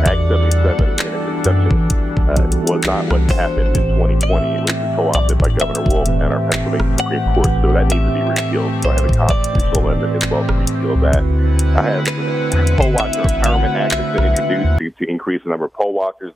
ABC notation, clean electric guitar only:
X:1
M:4/4
L:1/16
Q:"Swing 16ths" 1/4=65
K:Ador
V:1 name="Clean electric guitar"
d12 z2 c2- | c2 e4 d2 e6 f2- | f2 e2 e2 c2 d6 z2 | z4 B3 c e2 f2 e4 |]